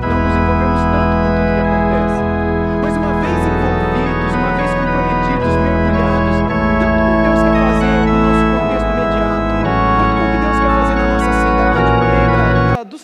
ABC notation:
X:1
M:3/4
L:1/16
Q:1/4=56
K:E
V:1 name="Pipe organ"
B6 G6 | A3 c B c B2 B2 c2 | c4 d f e6 | c2 c2 A c B2 ^A c B c |]
V:2 name="Pipe organ" clef=bass
[E,,,E,,G,B,E]8 [E,,,E,,G,B,E]4 | [E,,,E,,F,B,D]8 [E,,,E,,E,G,E]4 | [A,,,A,,E,A,E]8 [G,,,G,,G,B,E]4 | [A,,,A,,F,CF]8 [^A,,,^A,,E,CF]4 |]